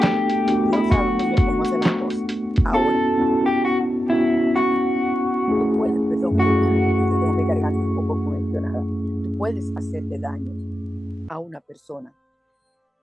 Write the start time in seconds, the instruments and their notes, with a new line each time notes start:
Already playing: tine electric piano A3 B3 D4 F#4 A4
0.00 clean electric guitar G4, snare, clap, closed hi-hat
0.30 closed hi-hat
0.45 tine electric piano A3 B3 D4, closed hi-hat
0.49 tine electric piano F#4
0.73 clean electric guitar E4, closed hi-hat
0.91 clean electric guitar F#4, kick, closed hi-hat
1.19 closed hi-hat
1.37 kick, closed hi-hat
1.65 closed hi-hat
1.82 snare, clap, closed hi-hat
2.10 closed hi-hat
2.29 closed hi-hat
2.56 kick, closed hi-hat
2.73 tine electric piano B3 C#4 E4 F#4, clean electric guitar A4
3.17 tine electric piano B3 C#4 E4 F#4
3.46 clean electric guitar G4
3.65 clean electric guitar F#4
4.09 tine electric piano B3 C#4 E4 F#4, clean electric guitar E4
4.56 clean electric guitar F#4
5.48 tine electric piano A3 C#4 E4 G#4
6.31 tine electric piano F#2 A3
6.38 tine electric piano C#4, clean electric guitar F#4
6.42 tine electric piano E4 G#4